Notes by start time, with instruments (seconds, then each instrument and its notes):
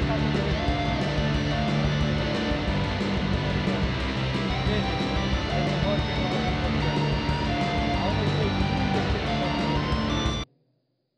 0.01 picked electric bass D2, distorted electric guitar D3 F#3 A3 D4, kick, crash
0.17 picked electric bass D2, distorted electric guitar D3 F#3 A3 D4, crash
0.33 picked electric bass D2, distorted electric guitar D3 F#3 A3 D4, snare, crash
0.49 picked electric bass D2, distorted electric guitar D3 F#3 A3 D4, lead electric guitar F5, kick, crash
0.66 picked electric bass D2, distorted electric guitar D3 F#3 A3 D4, kick, crash
0.84 picked electric bass C2, distorted electric guitar D3 F#3 A3 D4, crash
1.00 picked electric bass D2, distorted electric guitar D3 F#3 A3 D4, lead electric guitar D5, snare, crash
1.17 picked electric bass D2, distorted electric guitar D3 F#3 A3 D4, lead electric guitar D5, kick, crash
1.34 picked electric bass D2, distorted electric guitar D3 F#3 A3 D4, lead electric guitar D5, kick, crash
1.50 picked electric bass D2, distorted electric guitar D3 F#3 A3 D4, lead electric guitar F5, crash
1.68 picked electric bass D2, distorted electric guitar D3 F#3 A3 D4, lead electric guitar D5, snare, crash
1.84 picked electric bass D2, distorted electric guitar D3 F#3 A3 D4, lead electric guitar D5, kick, crash
2.01 picked electric bass D2, distorted electric guitar D3 F#3 A3 D4, kick, crash
2.17 picked electric bass A2, distorted electric guitar D3 F#3 A3 D4, crash
2.34 picked electric bass D2, distorted electric guitar D3 F#3 A3 D4, snare, crash
2.51 picked electric bass F#1, distorted electric guitar D3 F#3 A3 D4, kick, crash
2.68 picked electric bass G1, distorted electric guitar G2 D3 G3 B3 D4, kick, crash
2.84 picked electric bass G1, distorted electric guitar G2 D3 G3 B3 D4, crash
3.00 picked electric bass G1, distorted electric guitar G2 D3 G3 B3 D4, snare, crash
3.17 picked electric bass G1, distorted electric guitar G2 D3 G3 B3 D4, kick, crash
3.33 picked electric bass G1, distorted electric guitar G2 D3 G3 B3 D4, kick, crash
3.50 picked electric bass E1, distorted electric guitar G2 D3 G3 B3 D4, crash
3.66 picked electric bass B1, distorted electric guitar G2 D3 G3 B3 D4, snare, crash
3.83 picked electric bass C2, distorted electric guitar C3 G3 C4 E4, kick, crash
3.98 picked electric bass C2, distorted electric guitar C3 G3 C4 E4, crash
4.15 picked electric bass C2, distorted electric guitar C3 G3 C4 E4, crash
4.33 picked electric bass C2, distorted electric guitar C3 G3 C4 E4, snare, crash
4.49 picked electric bass C2, distorted electric guitar C3 G3 C4 E4, lead electric guitar G5, kick, crash
4.65 picked electric bass C2, distorted electric guitar C3 G3 C4 E4, kick, crash
4.83 picked electric bass G2, distorted electric guitar C3 G3 C4 E4, crash
4.99 picked electric bass C2, distorted electric guitar C3 G3 C4 E4, snare, crash
5.16 picked electric bass C2, distorted electric guitar C3 G3 C4 E4, lead electric guitar D5, kick, crash
5.32 picked electric bass D2, distorted electric guitar D3 F#3 A3 D4, lead electric guitar D5, kick, crash
5.49 picked electric bass D2, distorted electric guitar D3 F#3 A3 D4, lead electric guitar F5, crash
5.66 picked electric bass D2, distorted electric guitar D3 F#3 A3 D4, lead electric guitar D5, snare, crash
5.82 picked electric bass D2, distorted electric guitar D3 F#3 A3 D4, lead electric guitar F#5, kick, crash
5.99 picked electric bass D2, distorted electric guitar D3 F#3 A3 D4, kick, crash
6.15 picked electric bass C2, distorted electric guitar D3 F#3 A3 D4, crash
6.31 picked electric bass D2, distorted electric guitar D3 F#3 A3 D4, snare, crash
6.48 picked electric bass D2, distorted electric guitar D3 F#3 A3 D4, kick, crash
6.64 picked electric bass D2, distorted electric guitar D3 F#3 A3 D4, kick, crash
6.80 picked electric bass D2, distorted electric guitar D3 F#3 A3 D4, lead electric guitar A#5, crash
6.96 picked electric bass D2, distorted electric guitar D3 F#3 A3 D4, lead electric guitar A#5, snare, crash
7.12 picked electric bass D2, distorted electric guitar D3 F#3 A3 D4, kick, crash
7.28 picked electric bass D2, distorted electric guitar D3 F#3 A3 D4, kick, crash
7.44 picked electric bass A2, distorted electric guitar D3 F#3 A3 D4, lead electric guitar F5, crash
7.61 picked electric bass D2, distorted electric guitar D3 F#3 A3 D4, snare, crash
7.78 picked electric bass A1, distorted electric guitar D3 F#3 A3 D4, kick, crash
7.94 picked electric bass G1, distorted electric guitar G2 D3 G3 B3 D4, lead electric guitar A#5, kick, crash
8.10 picked electric bass G1, distorted electric guitar G2 D3 G3 B3 D4, lead electric guitar G5, crash
8.26 picked electric bass G1, distorted electric guitar G2 D3 G3 B3 D4, snare, crash
8.42 picked electric bass G1, distorted electric guitar G2 D3 G3 B3 D4, kick, crash
8.59 picked electric bass G1, distorted electric guitar G2 D3 G3 B3 D4, kick, crash
8.76 picked electric bass E1, distorted electric guitar G2 D3 G3 B3 D4, crash
8.93 picked electric bass G1, distorted electric guitar G2 D3 G3 B3 D4, snare, crash
9.09 picked electric bass D2, distorted electric guitar D3 F#3 A3 D4, kick, crash
9.24 picked electric bass D2, distorted electric guitar D3 F#3 A3 D4, lead electric guitar F5, crash
9.42 picked electric bass D2, distorted electric guitar D3 F#3 A3 D4, lead electric guitar A#5, crash
9.59 picked electric bass D2, distorted electric guitar D3 F#3 A3 D4, snare, crash
9.75 picked electric bass D2, distorted electric guitar D3 F#3 A3 D4, lead electric guitar C6, kick, crash
9.92 picked electric bass D2, distorted electric guitar D3 F#3 A3 D4, kick, crash
10.10 picked electric bass A2, distorted electric guitar D3 F#3 A3 D4, lead electric guitar D6, crash
10.26 kick, crash